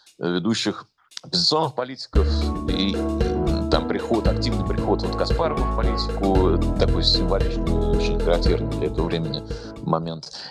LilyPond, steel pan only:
\new Staff \with { instrumentName = "Steel pan" } { \time 4/4 \key a \major \tempo 4 = 114 << { r1 | r1 | r2 r8 cis''8 e''4 | r1 |
r1 | } \\ { r1 | r16 <a d' e'>16 <a d' fis'>16 r16 <a d' fis'>16 r16 <a d' fis'>8 r16 <a d' e'>16 <a d' e'>16 r16 <a d' e'>8 r16 <a d' e'>16 | r16 <a cis' e'>16 <a cis' fis'>16 r16 <a cis' e'>16 r16 <a cis' fis'>8 r16 <a cis' fis'>16 <a cis' fis'>16 r16 <a cis' fis'>8 r16 <a cis' e'>16 | r16 <gis b e'>16 <gis b e'>16 r16 <gis b e'>16 r16 <gis b e'>8 r16 <gis b e'>16 <gis b e'>16 r16 <gis b e'>8 r16 <gis b e'>16 |
r16 <a cis' e'>16 <a cis' e'>16 r16 <a cis' e'>16 r16 <a cis' e'>8 r16 <a cis' e'>16 <a cis' e'>16 r16 <a cis' e'>8 r16 <a cis' e'>16 | } >> }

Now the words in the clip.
ведущих оппозиционных политиков и, и там приход, активный приход вот Каспарова в политику, такой символичный очень характерный для этого времени момент.